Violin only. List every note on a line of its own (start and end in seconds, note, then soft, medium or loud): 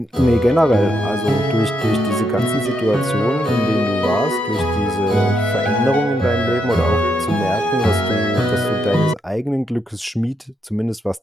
0.17 0.74 B4 medium
0.73 1.30 G#5 medium
1.28 1.85 E5 medium
1.84 2.10 D#5 medium
2.11 2.19 C#5 medium
2.38 2.67 E5 medium
2.65 2.96 D#5 medium
2.94 3.48 C#5 medium
3.49 4.05 D#5 medium
4.04 4.60 B5 medium
4.59 5.13 G#5 medium
5.13 5.39 F#5 medium
5.40 5.67 E5 medium
5.66 5.93 G#5 medium
5.94 6.02 F#5 medium
6.21 6.74 E5 medium
6.75 7.28 C#5 medium
7.31 7.86 G#5 medium
7.84 8.41 E5 medium
8.39 8.96 D#5 medium
8.94 9.14 B5 medium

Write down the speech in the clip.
Nee, generell. Also durch, durch diese ganzen Situationen, in denen du warst, durch diese Veränderung in deinem Leben oder auch zu merken, dass du, dass du deines eigenen Glückes Schmied, zumindest was